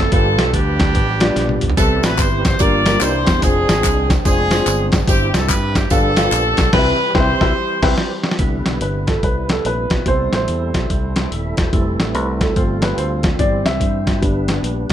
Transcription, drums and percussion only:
0.12 kick, closed hi-hat
0.39 snare, closed hi-hat
0.53 kick, closed hi-hat
0.80 kick, snare, closed hi-hat
0.95 kick, closed hi-hat
1.20 snare, closed hi-hat
1.36 snare, closed hi-hat
1.49 high tom
1.61 closed hi-hat, mid tom
1.70 floor tom
1.77 kick, closed hi-hat, tambourine
2.03 snare, closed hi-hat, tambourine
2.18 kick, clap, closed hi-hat, tambourine
2.45 kick, snare, closed hi-hat, tambourine
2.59 kick, closed hi-hat, tambourine
2.86 snare, closed hi-hat, tambourine
3.01 clap, closed hi-hat, tambourine
3.27 kick, snare, closed hi-hat, tambourine
3.42 kick, closed hi-hat, tambourine
3.69 snare, closed hi-hat, tambourine
3.84 kick, clap, closed hi-hat, tambourine
4.10 kick, snare, closed hi-hat, tambourine
4.25 kick, closed hi-hat, tambourine
4.51 snare, closed hi-hat, tambourine
4.67 clap, closed hi-hat, tambourine
4.92 kick, snare, closed hi-hat, tambourine
5.08 kick, closed hi-hat, tambourine
5.34 snare, closed hi-hat, tambourine
5.49 kick, clap, closed hi-hat, tambourine
5.75 kick, snare, closed hi-hat, tambourine
5.90 kick, closed hi-hat, tambourine
6.17 snare, closed hi-hat, tambourine
6.32 clap, closed hi-hat, tambourine
6.57 kick, snare, closed hi-hat, tambourine
6.73 kick, snare, crash
7.15 kick, snare
7.41 kick, snare
7.83 kick, snare, crash
7.98 snare
8.24 snare
8.31 snare
8.39 kick, closed hi-hat
8.66 snare, closed hi-hat
8.81 closed hi-hat
9.07 kick, snare, closed hi-hat
9.23 kick, closed hi-hat
9.49 snare, closed hi-hat
9.65 closed hi-hat
9.90 kick, snare, closed hi-hat
10.06 kick, closed hi-hat
10.33 snare, closed hi-hat
10.48 closed hi-hat
10.74 kick, snare, closed hi-hat
10.90 kick, closed hi-hat
11.16 snare, closed hi-hat
11.32 closed hi-hat
11.57 kick, snare, closed hi-hat
11.73 kick, closed hi-hat
12.00 snare, closed hi-hat
12.15 closed hi-hat
12.41 kick, snare, closed hi-hat
12.56 kick, closed hi-hat
12.82 snare, closed hi-hat
12.98 closed hi-hat
13.23 kick, snare, closed hi-hat
13.39 kick, closed hi-hat
13.66 snare, closed hi-hat
13.80 kick, closed hi-hat
14.07 kick, snare, closed hi-hat
14.23 kick, closed hi-hat
14.48 snare, closed hi-hat
14.64 closed hi-hat
14.90 closed hi-hat

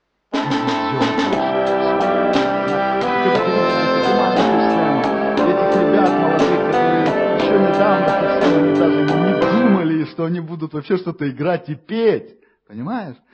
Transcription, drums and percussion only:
0.34 snare
0.50 snare
0.67 snare
1.01 snare
1.18 snare
1.33 kick, closed hi-hat
1.66 closed hi-hat
2.01 closed hi-hat
2.33 snare, closed hi-hat
2.68 closed hi-hat
3.01 kick, closed hi-hat
3.35 kick, closed hi-hat
3.70 closed hi-hat
4.03 snare, closed hi-hat
4.36 snare, closed hi-hat
4.70 closed hi-hat
5.04 kick, closed hi-hat
5.37 kick, closed hi-hat
5.72 closed hi-hat
6.06 closed hi-hat
6.39 snare, closed hi-hat
6.72 closed hi-hat
7.06 kick, closed hi-hat
7.40 kick, closed hi-hat
7.74 closed hi-hat
8.08 closed hi-hat
8.41 snare, closed hi-hat
8.75 closed hi-hat
9.08 kick, closed hi-hat
9.42 kick, crash

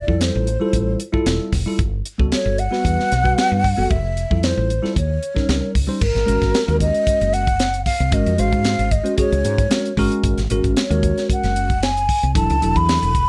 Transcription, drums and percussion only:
0.08 kick
0.21 snare, closed hi-hat
0.47 closed hi-hat
0.73 kick, closed hi-hat
1.00 closed hi-hat
1.14 kick
1.26 snare, closed hi-hat
1.52 kick, snare, open hi-hat
1.79 kick, closed hi-hat
2.05 closed hi-hat
2.19 kick
2.32 snare, closed hi-hat
2.58 closed hi-hat
2.73 snare
2.85 kick, closed hi-hat
3.00 snare
3.12 snare, closed hi-hat
3.25 kick
3.38 snare, closed hi-hat
3.64 kick, open hi-hat
3.90 kick, closed hi-hat
4.17 closed hi-hat
4.31 kick
4.43 snare, closed hi-hat
4.70 closed hi-hat
4.85 snare
4.96 kick, closed hi-hat
5.23 closed hi-hat
5.36 kick, snare
5.49 snare, closed hi-hat
5.75 kick, open hi-hat
6.01 kick, crash
6.16 snare, closed hi-hat
6.28 closed hi-hat
6.42 kick, snare, closed hi-hat
6.54 snare, closed hi-hat
6.68 closed hi-hat
6.80 kick, closed hi-hat
6.94 closed hi-hat
7.07 kick, closed hi-hat
7.21 closed hi-hat
7.34 closed hi-hat
7.47 kick, closed hi-hat
7.59 snare, closed hi-hat
7.74 closed hi-hat
7.86 kick, snare, open hi-hat
8.00 closed hi-hat
8.12 kick, closed hi-hat
8.26 closed hi-hat
8.38 closed hi-hat
8.52 kick, closed hi-hat
8.65 snare, closed hi-hat
8.79 closed hi-hat
8.91 kick, closed hi-hat
9.06 closed hi-hat
9.18 kick, closed hi-hat
9.33 closed hi-hat
9.45 closed hi-hat
9.58 kick, closed hi-hat
9.71 snare, closed hi-hat
9.85 closed hi-hat
9.97 kick, open hi-hat
10.12 closed hi-hat
10.23 kick, closed hi-hat
10.38 snare, closed hi-hat
10.50 closed hi-hat
10.64 kick, closed hi-hat
10.77 snare, closed hi-hat
10.91 closed hi-hat
11.03 kick, closed hi-hat
11.18 snare, closed hi-hat
11.30 kick, closed hi-hat
11.44 snare, closed hi-hat
11.56 closed hi-hat
11.70 kick, closed hi-hat
11.83 snare, closed hi-hat
11.97 closed hi-hat
12.09 kick, open hi-hat
12.23 closed hi-hat
12.35 kick, closed hi-hat
12.50 closed hi-hat
12.62 closed hi-hat
12.76 kick, closed hi-hat
12.89 snare, closed hi-hat
13.03 closed hi-hat
13.15 kick, closed hi-hat

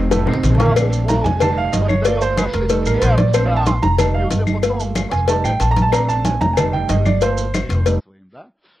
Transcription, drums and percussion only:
0.11 cowbell, high bongo, high conga, maracas
0.27 low bongo, claves
0.34 low conga
0.44 cowbell, low conga, maracas
0.55 low conga
0.60 cowbell, low bongo, maracas
0.66 low conga
0.76 cowbell, high conga, claves, maracas
0.93 high conga, maracas
1.08 cowbell, high conga, maracas
1.25 high conga, maracas
1.41 cowbell, high conga, low conga, claves, maracas
1.58 high conga
1.73 cowbell, high conga, maracas
1.89 high conga, claves, maracas
2.05 cowbell, maracas
2.21 high conga, maracas
2.38 cowbell, high conga, claves, maracas
2.54 cowbell, maracas
2.69 cowbell, high conga, maracas
2.86 high conga, claves, maracas
3.02 cowbell, high conga, maracas
3.18 cowbell, high conga, maracas
3.34 cowbell, claves, maracas
3.51 high conga
3.66 cowbell, high conga, maracas
3.83 high conga, maracas
3.98 cowbell, high conga, low conga, claves, maracas
4.15 high conga
4.30 cowbell, high conga, maracas
4.47 high conga, claves, maracas
4.63 cowbell, high conga, maracas
4.80 high conga, maracas
4.95 cowbell, high conga, claves, maracas
5.11 cowbell, maracas
5.28 cowbell, high conga, maracas
5.44 high conga, claves, maracas
5.60 cowbell, high conga, maracas
5.76 cowbell, high conga, maracas
5.92 cowbell, high conga, claves, maracas
6.08 high conga, maracas
6.25 cowbell, high conga, maracas
6.41 high conga, maracas
6.57 cowbell, high conga, low conga, claves, maracas
6.74 high conga, low conga
6.89 cowbell, high conga, maracas
7.05 high conga, claves, maracas
7.21 cowbell, high conga, maracas
7.37 high conga, maracas
7.54 cowbell, high conga, claves, maracas
7.70 cowbell, maracas
7.86 cowbell, high conga, maracas

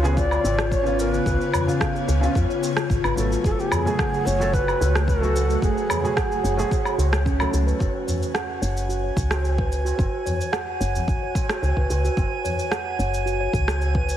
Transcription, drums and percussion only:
0.04 tabla na, shaker
0.17 kick, shaker
0.31 tabla na, low woodblock, shaker
0.45 tabla na, shaker
0.59 cross-stick, shaker
0.71 kick, shaker
0.86 tabla tin, shaker
0.99 shaker
1.14 shaker
1.26 kick, tabla tin, shaker
1.41 shaker
1.54 tabla tin, tabla ge, low woodblock, shaker
1.69 shaker
1.81 kick, cross-stick, shaker
1.96 shaker
2.09 shaker
2.23 tabla na, shaker
2.35 kick, shaker
2.51 shaker
2.63 tabla na, shaker
2.77 cross-stick, shaker
2.90 kick, shaker
3.04 low woodblock, shaker
3.18 shaker
3.32 shaker
3.44 kick, tabla tin, shaker
3.60 shaker
3.72 tabla tin, tabla ge, low woodblock, shaker
3.87 shaker
3.99 kick, cross-stick, shaker
4.14 shaker
4.27 shaker
4.40 tabla na, shaker
4.53 kick, shaker
4.68 tabla na, low woodblock, shaker
4.80 tabla na, shaker
4.95 cross-stick, shaker
5.08 kick, shaker
5.23 tabla tin, shaker
5.36 shaker
5.50 shaker
5.62 kick, tabla tin, shaker
5.78 shaker
5.90 tabla tin, tabla ge, low woodblock, shaker
6.05 tabla na, shaker
6.17 kick, cross-stick, shaker
6.32 shaker
6.45 tabla tin, shaker
6.59 tabla na, shaker
6.71 kick, shaker
6.85 low woodblock, shaker
6.99 tabla na, shaker
7.13 cross-stick, shaker
7.26 kick, shaker
7.40 low woodblock, shaker
7.54 shaker
7.68 shaker
7.79 kick, tabla na, tabla tin, shaker
8.07 tabla tin, tabla ge, shaker
8.23 shaker
8.35 cross-stick, shaker
8.63 shaker
8.77 shaker
8.90 shaker
9.17 kick, shaker
9.31 cross-stick, tabla na, shaker
9.45 shaker
9.58 kick, tabla tin
9.72 shaker
9.86 tabla na, shaker
9.99 kick, tabla na, tabla tin, shaker
10.26 tabla tin, tabla ge, shaker
10.41 shaker
10.53 cross-stick, shaker
10.81 shaker
10.95 tabla ge, shaker
11.08 kick, shaker
11.35 kick, tabla na, shaker
11.49 cross-stick, tabla na, shaker
11.63 shaker
11.77 kick
11.90 tabla na, shaker
12.05 shaker
12.17 kick, tabla na, tabla tin, shaker
12.45 tabla tin, tabla ge, shaker
12.59 shaker
12.72 cross-stick, shaker
13.00 shaker
13.14 shaker
13.27 shaker
13.53 kick, shaker
13.68 cross-stick, tabla na, shaker
13.81 shaker
13.95 kick, tabla tin
14.09 shaker

